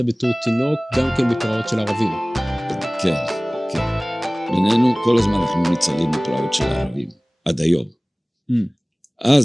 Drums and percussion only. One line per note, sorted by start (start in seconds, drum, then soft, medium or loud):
0.94 clap medium
1.06 clap soft
1.19 clap soft
1.30 clap soft
1.41 clap medium
1.54 clap soft
1.65 clap soft
1.88 clap medium
2.36 clap medium
2.48 clap soft
2.59 clap soft
2.70 clap soft
2.82 clap medium
2.94 clap soft
3.06 clap soft
3.29 clap medium
3.76 clap medium
3.88 clap soft
4.01 clap soft
4.23 clap medium
4.35 clap soft
4.47 clap soft
4.71 clap medium
5.18 clap medium
5.42 clap soft
5.66 clap loud
5.90 clap soft
6.14 clap medium
6.38 clap soft
6.62 clap medium